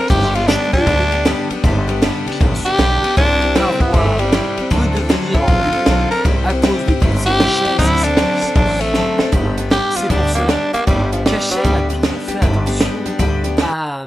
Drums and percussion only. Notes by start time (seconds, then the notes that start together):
0.10 kick, ride
0.35 ride
0.49 snare, ride
0.73 kick, ride
0.87 kick, ride
1.12 ride
1.26 snare, ride
1.50 ride
1.64 kick, ride
1.89 ride
2.02 snare, ride
2.27 ride
2.41 kick, ride
2.66 ride
2.79 snare, ride
3.04 ride
3.17 kick, ride
3.42 ride
3.56 snare, ride
3.80 kick, ride
3.94 kick, ride
4.19 ride
4.33 snare, ride
4.57 ride
4.71 kick, ride
4.96 ride
5.10 snare, ride
5.34 kick, ride
5.48 kick, ride
5.72 ride
5.86 snare, ride
6.12 ride
6.25 kick, ride
6.50 ride
6.63 snare, ride
6.88 kick, ride
7.02 kick, ride
7.27 ride
7.40 snare, ride
7.65 ride
7.79 kick, ride
8.04 ride
8.17 snare, ride
8.42 ride
8.55 kick, ride
8.81 ride
8.94 snare
9.19 snare
9.32 kick, closed hi-hat
9.58 closed hi-hat
9.71 snare, closed hi-hat
9.96 closed hi-hat
10.10 kick, closed hi-hat
10.35 closed hi-hat
10.49 snare, closed hi-hat
10.74 closed hi-hat
10.87 kick, closed hi-hat
11.13 closed hi-hat
11.26 snare, closed hi-hat
11.51 closed hi-hat
11.65 kick, closed hi-hat
11.90 closed hi-hat
12.03 snare, closed hi-hat
12.28 closed hi-hat
12.42 kick, closed hi-hat
12.67 closed hi-hat
12.81 snare, closed hi-hat
13.06 closed hi-hat
13.19 kick, closed hi-hat
13.44 closed hi-hat
13.58 snare, closed hi-hat